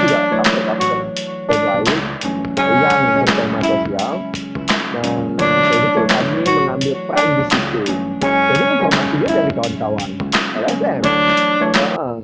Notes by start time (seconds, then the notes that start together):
Already playing: D2 E3 F#3 A3 D4 C#5
0.08 closed hi-hat
0.31 D2 E3 F#3 A3 C#5
0.44 snare, clap, closed hi-hat
0.79 A1 F#4, closed hi-hat
1.17 closed hi-hat
1.49 D4, kick, closed hi-hat
1.74 B1
1.86 C#2, snare, clap, closed hi-hat
2.21 G1 D2 E3 F#3 A3 C#4, closed hi-hat
2.45 kick
2.57 F#1 C#3 F#3 G#3 C#4, kick, closed hi-hat
2.90 kick, closed hi-hat
3.14 C#3 F#3 G#3 C#4
3.27 snare, clap, closed hi-hat
3.61 F#1 E4, kick, closed hi-hat
3.85 kick
3.99 closed hi-hat
4.34 kick, closed hi-hat
4.55 C#2, kick
4.68 snare, clap, closed hi-hat
5.02 C#3 F#3 G#3 C#4, closed hi-hat
5.37 D2 E3 F#3 A3 D4 C#5, kick, closed hi-hat
5.63 snare
5.73 closed hi-hat
5.95 D2 E3 F#3 A3 C#5
6.09 snare, clap, closed hi-hat
6.46 A1 F#4, closed hi-hat
6.81 closed hi-hat
7.16 D4, closed hi-hat
7.39 B1
7.50 C#2, snare, clap, closed hi-hat
7.86 G1 D2 E3 F#3 A3 C#4, closed hi-hat
8.21 F#1 C#3 F#3 G#3 C#4, kick, closed hi-hat
8.55 kick, closed hi-hat
8.79 C#3 F#3 G#3 C#4
8.91 snare, clap, closed hi-hat
9.26 F#1 E4, kick, closed hi-hat
9.50 kick
9.63 closed hi-hat
9.98 kick, closed hi-hat
10.20 C#2, kick
10.32 snare, clap, closed hi-hat
10.67 C#3 F#3 G#3 C#4, closed hi-hat
11.02 D2 E3 F#3 A3 D4 C#5, kick, closed hi-hat
11.28 snare
11.37 closed hi-hat
11.60 D2 E3 F#3 A3 C#5
11.74 snare, clap, closed hi-hat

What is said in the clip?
juga cover-cover band lain yang bertema sosial. Nah, kayak gitu. Kami mengambil peran di situ. Jadi informasinya dari kawan-kawan LSM. Uh, uh.